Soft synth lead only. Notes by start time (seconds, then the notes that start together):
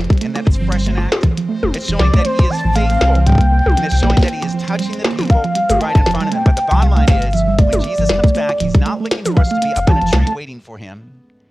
1.99 D5
2.25 C5
2.50 A5
2.76 F5
3.26 G5
5.30 F5
5.81 A5
6.32 G5
6.82 F5
7.33 E5
7.59 D5
9.37 F5
9.88 A5